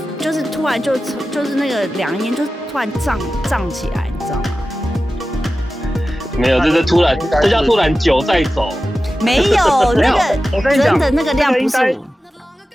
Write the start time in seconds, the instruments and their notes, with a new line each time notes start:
Already playing: ambient pad D#3 C4 G4, grand piano F3 F4, synth texture C6 C7, riser
0.08 synth pluck G#3, tambourine
0.20 grand piano D#3 D#4, synth pluck G#3, snare, closed hi-hat, open hi-hat, tambourine
0.33 synth pluck F4, closed hi-hat, tambourine
0.45 synth pluck G#3, snare, closed hi-hat, tambourine
0.58 synth pluck G#3, snare, tambourine
0.70 synth pluck G4, snare, closed hi-hat, open hi-hat, tambourine
0.83 synth pluck G#3, snare, closed hi-hat, tambourine
0.94 synth pluck G#4, ambient pad G#4, snare, closed hi-hat, tambourine
1.08 synth pluck G#3, snare, tambourine
1.20 synth pluck G#4, snare, closed hi-hat, open hi-hat, tambourine, high woodblock
1.33 synth pluck G#3, snare, closed hi-hat, tambourine
1.45 synth pluck G#3, snare, closed hi-hat, tambourine
1.58 synth pluck G#4, snare, closed hi-hat, tambourine
1.70 synth pluck G#3, snare, open hi-hat, tambourine
1.83 synth pluck G#3, snare, closed hi-hat, tambourine
1.95 synth pluck G4, snare, closed hi-hat, tambourine, swell
2.08 synth pluck G#3, snare, closed hi-hat, tambourine
2.20 synth pluck G#3, snare, closed hi-hat, open hi-hat, tambourine, high woodblock
2.33 synth pluck D#4, snare, closed hi-hat, tambourine
2.94 ambient pad D#3 G3 A#3 F4, synth pluck G4, grand piano A#4 A#5, kick, closed hi-hat, crash, impact
3.08 analog synth bass D#1, synth pluck A#3
3.20 synth pluck G4, closed hi-hat, open hi-hat, high woodblock
3.33 analog synth bass D#1, synth pluck A#3, snare, closed hi-hat
3.45 synth pluck A#3, grand piano C5 C6, kick, snare, clap, closed hi-hat
3.58 analog synth bass A#1, synth pluck G4, closed hi-hat
3.70 synth pluck A#3, closed hi-hat, open hi-hat
3.83 analog synth bass D#1, synth pluck A#3, closed hi-hat
3.95 synth pluck G4, kick, closed hi-hat
4.08 analog synth bass D#1, synth pluck A#3
4.20 synth pluck A#3, grand piano G4 G5, closed hi-hat, open hi-hat
4.33 analog synth bass D#1, synth pluck F4, closed hi-hat
4.45 synth pluck A#3, kick, snare, clap, closed hi-hat
4.58 analog synth bass D#1, synth pluck A#3, snare
4.70 synth pluck G4, closed hi-hat, open hi-hat
4.83 analog synth bass D#2, synth pluck A#3, snare, closed hi-hat
4.95 synth pluck A#4, kick, closed hi-hat
5.08 analog synth bass D#1, synth pluck D#4, snare
5.20 synth pluck A#4, closed hi-hat, open hi-hat, high woodblock
5.33 analog synth bass D#1, synth pluck D#4, snare, closed hi-hat
5.45 synth pluck D#4, kick, snare, clap, closed hi-hat
5.58 analog synth bass A#1, synth pluck A#4, snare, closed hi-hat
5.70 synth pluck D#4, closed hi-hat, open hi-hat
5.83 analog synth bass D#1, synth pluck D#4, closed hi-hat
5.95 synth pluck A#4, kick, closed hi-hat
6.08 analog synth bass D#1, synth pluck D#4, clap, closed hi-hat
6.20 synth pluck D#4, closed hi-hat, open hi-hat, high woodblock
6.33 analog synth bass D#1, synth pluck G4, closed hi-hat
6.45 synth pluck D#4, kick, snare, clap, closed hi-hat
6.58 analog synth bass D#1, synth pluck D#4
6.70 synth pluck A#4, closed hi-hat, open hi-hat, high woodblock
6.83 analog synth bass D#2, synth pluck D#4, closed hi-hat
6.95 ambient pad G#3 C4 G4, synth pluck G4, grand piano G4 G5, kick, closed hi-hat
7.08 analog synth bass G#1, synth pluck G#3
7.20 synth pluck G4, closed hi-hat, open hi-hat, high woodblock
7.33 analog synth bass G#1, synth pluck G#3, snare, closed hi-hat
7.45 synth pluck G#3, grand piano F4 F5, kick, snare, clap, closed hi-hat
7.58 analog synth bass D#1, synth pluck G4, closed hi-hat
7.70 synth pluck G#3, closed hi-hat, open hi-hat
7.83 analog synth bass G#1, synth pluck G#3, closed hi-hat
7.95 synth pluck G4, kick, closed hi-hat
8.08 analog synth bass G#1, synth pluck G#3
8.19 synth pluck G#3, grand piano D#4 D#5, closed hi-hat, open hi-hat
8.33 analog synth bass G#1, synth pluck F4, closed hi-hat
8.45 synth pluck G#3, kick, snare, clap, closed hi-hat
8.58 analog synth bass G#1, synth pluck G#3, snare
8.70 synth pluck G4, snare, closed hi-hat, open hi-hat
8.83 analog synth bass G#2, synth pluck G#3, snare, closed hi-hat
8.95 synth pluck G#4, kick, closed hi-hat
9.08 analog synth bass G#1, synth pluck G#3, snare, closed hi-hat
9.20 synth pluck G#4, snare, open hi-hat, high woodblock
9.33 analog synth bass G#1, synth pluck G#3, closed hi-hat
9.44 synth pluck G#3, kick, snare, clap, closed hi-hat
9.58 analog synth bass D#1, synth pluck G#4, snare, closed hi-hat
9.70 synth pluck G#3, closed hi-hat, open hi-hat
9.83 analog synth bass G#1, synth pluck G#3, closed hi-hat
9.95 synth pluck G4, kick, closed hi-hat
10.08 analog synth bass G#1, synth pluck G#3, clap, closed hi-hat
10.20 synth pluck G#3, closed hi-hat, open hi-hat, high woodblock
10.33 analog synth bass G#1, synth pluck D#4, closed hi-hat
10.45 synth pluck G#3, kick, snare, clap, closed hi-hat
10.58 analog synth bass G#1, synth pluck G#3
10.70 synth pluck D4, closed hi-hat, open hi-hat, high woodblock
10.83 analog synth bass G#2, synth pluck G#3, closed hi-hat
10.95 ambient pad C#3 A#3 F#4, grand piano A#4 A#5, synth pluck A#4, kick, closed hi-hat
11.08 analog synth bass F#1, synth pluck C#4
11.20 synth pluck A#4, closed hi-hat, open hi-hat, high woodblock
11.33 analog synth bass F#1, synth pluck C#4, snare, closed hi-hat